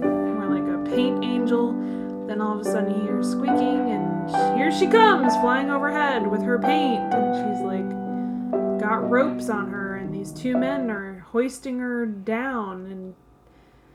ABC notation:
X:1
M:4/4
L:1/8
Q:1/4=66
K:Em
V:1 name="Grand piano"
[Gd]2 [DB]3 z [Gd]2 | [Bf]2 [Bg]2 [ea]2 z [Bg] | [Bf]3 [Ge] [F^d]3 e |]
V:2 name="Grand piano" clef=bass
G,, D, G, B,3 G, B, | G,, E, G, B,3 G, E | B,, G, B, G, B,, F, ^D, F, |]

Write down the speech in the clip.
more like a paint angel. Then all of a sudden he hears squeaking, and here she comes flying overhead with her paint, and she's like got ropes on her, and these two men are hoisting her down, and